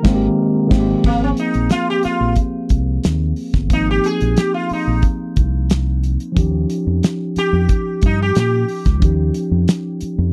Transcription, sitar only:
0, 0, Header, 1, 2, 480
1, 0, Start_track
1, 0, Tempo, 665188
1, 752, Time_signature, 4, 2, 24, 8
1, 7453, End_track
2, 0, Start_track
2, 0, Title_t, "Sitar"
2, 0, Program_c, 0, 104
2, 0, Note_on_c, 0, 70, 88
2, 487, Note_off_c, 0, 70, 0
2, 764, Note_on_c, 0, 58, 74
2, 881, Note_off_c, 0, 58, 0
2, 892, Note_on_c, 0, 61, 84
2, 928, Note_off_c, 0, 61, 0
2, 1006, Note_on_c, 0, 63, 83
2, 1222, Note_off_c, 0, 63, 0
2, 1240, Note_on_c, 0, 65, 97
2, 1359, Note_off_c, 0, 65, 0
2, 1371, Note_on_c, 0, 67, 99
2, 1472, Note_off_c, 0, 67, 0
2, 1475, Note_on_c, 0, 65, 84
2, 1697, Note_off_c, 0, 65, 0
2, 2693, Note_on_c, 0, 63, 90
2, 2795, Note_off_c, 0, 63, 0
2, 2818, Note_on_c, 0, 67, 94
2, 2928, Note_off_c, 0, 67, 0
2, 2928, Note_on_c, 0, 68, 99
2, 3158, Note_on_c, 0, 67, 86
2, 3167, Note_off_c, 0, 68, 0
2, 3267, Note_off_c, 0, 67, 0
2, 3277, Note_on_c, 0, 65, 77
2, 3387, Note_off_c, 0, 65, 0
2, 3415, Note_on_c, 0, 63, 66
2, 3628, Note_off_c, 0, 63, 0
2, 5328, Note_on_c, 0, 67, 104
2, 5811, Note_off_c, 0, 67, 0
2, 5814, Note_on_c, 0, 63, 78
2, 5915, Note_off_c, 0, 63, 0
2, 5934, Note_on_c, 0, 67, 82
2, 6046, Note_off_c, 0, 67, 0
2, 6057, Note_on_c, 0, 67, 82
2, 7214, Note_off_c, 0, 67, 0
2, 7453, End_track
0, 0, End_of_file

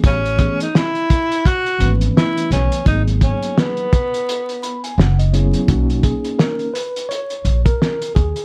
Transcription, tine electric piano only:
0, 0, Header, 1, 2, 480
1, 0, Start_track
1, 0, Key_signature, 5, "major"
1, 0, Tempo, 705882
1, 25, Time_signature, 4, 2, 24, 8
1, 5743, End_track
2, 0, Start_track
2, 0, Title_t, "Tine electric piano"
2, 0, Program_c, 0, 4
2, 0, Note_on_c, 0, 52, 64
2, 0, Note_on_c, 0, 57, 58
2, 0, Note_on_c, 0, 59, 58
2, 0, Note_on_c, 0, 61, 63
2, 0, Note_on_c, 0, 68, 73
2, 134, Note_off_c, 0, 52, 0
2, 136, Note_off_c, 0, 57, 0
2, 139, Note_off_c, 0, 59, 0
2, 141, Note_off_c, 0, 61, 0
2, 144, Note_off_c, 0, 68, 0
2, 251, Note_on_c, 0, 52, 67
2, 257, Note_on_c, 0, 57, 66
2, 262, Note_on_c, 0, 59, 67
2, 267, Note_on_c, 0, 61, 67
2, 272, Note_on_c, 0, 68, 86
2, 439, Note_off_c, 0, 52, 0
2, 443, Note_off_c, 0, 57, 0
2, 445, Note_off_c, 0, 59, 0
2, 447, Note_off_c, 0, 61, 0
2, 450, Note_off_c, 0, 68, 0
2, 1214, Note_on_c, 0, 52, 77
2, 1221, Note_on_c, 0, 57, 63
2, 1226, Note_on_c, 0, 59, 67
2, 1230, Note_on_c, 0, 61, 65
2, 1235, Note_on_c, 0, 71, 76
2, 1900, Note_off_c, 0, 52, 0
2, 1904, Note_off_c, 0, 57, 0
2, 1907, Note_off_c, 0, 59, 0
2, 1908, Note_off_c, 0, 61, 0
2, 1911, Note_off_c, 0, 71, 0
2, 1936, Note_on_c, 0, 54, 75
2, 1942, Note_on_c, 0, 58, 67
2, 1946, Note_on_c, 0, 59, 60
2, 1951, Note_on_c, 0, 63, 67
2, 1957, Note_on_c, 0, 68, 78
2, 2621, Note_off_c, 0, 54, 0
2, 2624, Note_off_c, 0, 58, 0
2, 2626, Note_off_c, 0, 59, 0
2, 2629, Note_off_c, 0, 63, 0
2, 2632, Note_off_c, 0, 68, 0
2, 3147, Note_on_c, 0, 83, 73
2, 3279, Note_off_c, 0, 83, 0
2, 3290, Note_on_c, 0, 80, 65
2, 3379, Note_off_c, 0, 80, 0
2, 3388, Note_on_c, 0, 78, 75
2, 3519, Note_off_c, 0, 78, 0
2, 3529, Note_on_c, 0, 75, 78
2, 3616, Note_on_c, 0, 54, 75
2, 3619, Note_off_c, 0, 75, 0
2, 3620, Note_on_c, 0, 59, 77
2, 3626, Note_on_c, 0, 61, 76
2, 3627, Note_on_c, 0, 73, 70
2, 3630, Note_on_c, 0, 64, 74
2, 3637, Note_on_c, 0, 68, 83
2, 3849, Note_off_c, 0, 73, 0
2, 3860, Note_off_c, 0, 54, 0
2, 3862, Note_off_c, 0, 59, 0
2, 3862, Note_off_c, 0, 61, 0
2, 3866, Note_on_c, 0, 58, 56
2, 3867, Note_off_c, 0, 64, 0
2, 3870, Note_on_c, 0, 61, 54
2, 3870, Note_on_c, 0, 66, 80
2, 3871, Note_off_c, 0, 68, 0
2, 3876, Note_on_c, 0, 63, 66
2, 4091, Note_off_c, 0, 66, 0
2, 4105, Note_on_c, 0, 68, 83
2, 4343, Note_on_c, 0, 70, 83
2, 4352, Note_off_c, 0, 68, 0
2, 4558, Note_off_c, 0, 58, 0
2, 4560, Note_off_c, 0, 61, 0
2, 4563, Note_off_c, 0, 63, 0
2, 4567, Note_off_c, 0, 70, 0
2, 4581, Note_on_c, 0, 71, 85
2, 4820, Note_on_c, 0, 73, 99
2, 4830, Note_off_c, 0, 71, 0
2, 5178, Note_off_c, 0, 73, 0
2, 5204, Note_on_c, 0, 70, 86
2, 5520, Note_off_c, 0, 70, 0
2, 5543, Note_on_c, 0, 68, 82
2, 5743, Note_off_c, 0, 68, 0
2, 5743, End_track
0, 0, End_of_file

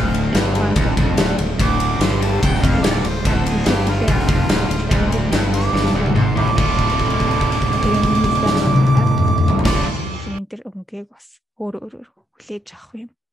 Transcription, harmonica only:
0, 0, Header, 1, 2, 480
1, 0, Start_track
1, 0, Key_signature, -1, "minor"
1, 0, Tempo, 415800
1, 1824, Time_signature, 4, 2, 24, 8
1, 11990, End_track
2, 0, Start_track
2, 0, Title_t, "Harmonica"
2, 0, Program_c, 0, 22
2, 0, Note_on_c, 0, 77, 118
2, 372, Note_off_c, 0, 77, 0
2, 1872, Note_on_c, 0, 86, 98
2, 2333, Note_on_c, 0, 84, 95
2, 2350, Note_off_c, 0, 86, 0
2, 2550, Note_off_c, 0, 84, 0
2, 2583, Note_on_c, 0, 81, 79
2, 2795, Note_off_c, 0, 81, 0
2, 2817, Note_on_c, 0, 79, 95
2, 3037, Note_on_c, 0, 77, 89
2, 3055, Note_off_c, 0, 79, 0
2, 3273, Note_on_c, 0, 74, 79
2, 3291, Note_off_c, 0, 77, 0
2, 3539, Note_on_c, 0, 72, 85
2, 3556, Note_off_c, 0, 74, 0
2, 3767, Note_on_c, 0, 69, 82
2, 3785, Note_off_c, 0, 72, 0
2, 4023, Note_on_c, 0, 68, 85
2, 4041, Note_off_c, 0, 69, 0
2, 4264, Note_on_c, 0, 67, 93
2, 4282, Note_off_c, 0, 68, 0
2, 4489, Note_on_c, 0, 65, 76
2, 4506, Note_off_c, 0, 67, 0
2, 4703, Note_off_c, 0, 65, 0
2, 4710, Note_on_c, 0, 65, 104
2, 5634, Note_off_c, 0, 65, 0
2, 6399, Note_on_c, 0, 86, 96
2, 6854, Note_off_c, 0, 86, 0
2, 7124, Note_on_c, 0, 84, 81
2, 7362, Note_on_c, 0, 86, 97
2, 7380, Note_off_c, 0, 84, 0
2, 7583, Note_off_c, 0, 86, 0
2, 7596, Note_on_c, 0, 86, 95
2, 11042, Note_off_c, 0, 86, 0
2, 11157, Note_on_c, 0, 86, 93
2, 11357, Note_off_c, 0, 86, 0
2, 11990, End_track
0, 0, End_of_file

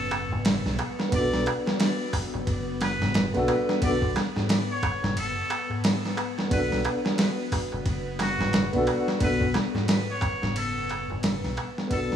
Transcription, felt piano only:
0, 0, Header, 1, 2, 480
1, 0, Start_track
1, 0, Key_signature, 2, "minor"
1, 0, Tempo, 674157
1, 800, Time_signature, 4, 2, 24, 8
1, 8656, End_track
2, 0, Start_track
2, 0, Title_t, "Felt piano"
2, 0, Program_c, 0, 0
2, 774, Note_on_c, 0, 59, 85
2, 796, Note_on_c, 0, 62, 72
2, 822, Note_on_c, 0, 66, 73
2, 844, Note_on_c, 0, 69, 90
2, 2336, Note_off_c, 0, 59, 0
2, 2347, Note_off_c, 0, 62, 0
2, 2360, Note_off_c, 0, 66, 0
2, 2371, Note_off_c, 0, 69, 0
2, 2377, Note_on_c, 0, 59, 99
2, 2389, Note_on_c, 0, 62, 92
2, 2399, Note_on_c, 0, 66, 91
2, 2413, Note_on_c, 0, 69, 112
2, 2694, Note_off_c, 0, 59, 0
2, 2699, Note_off_c, 0, 62, 0
2, 2705, Note_off_c, 0, 66, 0
2, 2710, Note_on_c, 0, 59, 89
2, 2712, Note_off_c, 0, 69, 0
2, 2724, Note_on_c, 0, 62, 76
2, 2735, Note_on_c, 0, 66, 80
2, 2746, Note_on_c, 0, 69, 98
2, 2846, Note_off_c, 0, 59, 0
2, 2852, Note_off_c, 0, 62, 0
2, 2858, Note_off_c, 0, 66, 0
2, 2863, Note_off_c, 0, 69, 0
2, 4611, Note_on_c, 0, 59, 77
2, 4636, Note_on_c, 0, 62, 79
2, 4659, Note_on_c, 0, 66, 72
2, 4682, Note_on_c, 0, 69, 88
2, 6175, Note_off_c, 0, 59, 0
2, 6187, Note_off_c, 0, 62, 0
2, 6199, Note_off_c, 0, 66, 0
2, 6210, Note_off_c, 0, 69, 0
2, 6213, Note_on_c, 0, 59, 97
2, 6225, Note_on_c, 0, 62, 91
2, 6237, Note_on_c, 0, 66, 86
2, 6249, Note_on_c, 0, 69, 111
2, 6532, Note_off_c, 0, 59, 0
2, 6538, Note_off_c, 0, 62, 0
2, 6544, Note_off_c, 0, 66, 0
2, 6544, Note_on_c, 0, 59, 84
2, 6550, Note_off_c, 0, 69, 0
2, 6558, Note_on_c, 0, 62, 76
2, 6568, Note_on_c, 0, 66, 80
2, 6581, Note_on_c, 0, 69, 99
2, 6682, Note_off_c, 0, 59, 0
2, 6689, Note_off_c, 0, 62, 0
2, 6694, Note_off_c, 0, 66, 0
2, 6701, Note_off_c, 0, 69, 0
2, 8453, Note_on_c, 0, 59, 83
2, 8476, Note_on_c, 0, 62, 73
2, 8500, Note_on_c, 0, 66, 75
2, 8522, Note_on_c, 0, 69, 91
2, 8656, Note_off_c, 0, 59, 0
2, 8656, Note_off_c, 0, 62, 0
2, 8656, Note_off_c, 0, 66, 0
2, 8656, Note_off_c, 0, 69, 0
2, 8656, End_track
0, 0, End_of_file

